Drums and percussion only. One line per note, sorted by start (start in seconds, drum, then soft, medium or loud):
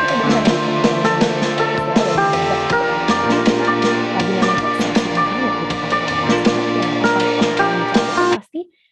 0.08 ride medium
0.29 snare soft
0.45 snare loud
0.45 ride loud
0.84 snare loud
0.84 ride medium
1.04 snare soft
1.21 snare loud
1.21 ride medium
1.41 snare medium
1.58 ride medium
1.78 kick medium
1.96 snare loud
1.96 open hi-hat medium
2.15 kick loud
2.33 ride medium
2.70 kick loud
2.70 ride medium
3.08 snare medium
3.08 ride medium
3.29 snare soft
3.46 snare loud
3.46 ride medium
3.64 ride soft
3.82 snare medium
3.82 ride medium
4.20 kick loud
4.20 ride medium
4.41 snare medium
4.57 kick medium
4.57 ride medium
4.79 snare soft
4.95 snare loud
4.95 ride medium
5.15 ride soft
5.70 kick loud
5.70 ride medium
5.90 ride medium
6.08 ride medium
6.29 snare medium
6.45 snare loud
6.45 ride loud
6.82 ride medium
7.04 snare soft
7.20 ride medium
7.41 snare medium
7.57 ride medium
7.94 snare loud
7.94 open hi-hat medium
8.32 ride medium